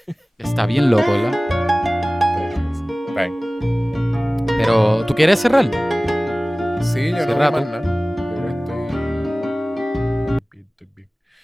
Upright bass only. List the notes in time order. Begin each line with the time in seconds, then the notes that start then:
0.43 A#1
1.49 F2
1.83 F2
2.55 D#2
3.60 A#1
3.93 A#1
4.65 A#1
5.72 F2
6.04 F2
6.77 A#1
7.83 F2
8.17 F2
8.89 D#2
9.95 A#1
10.27 A#1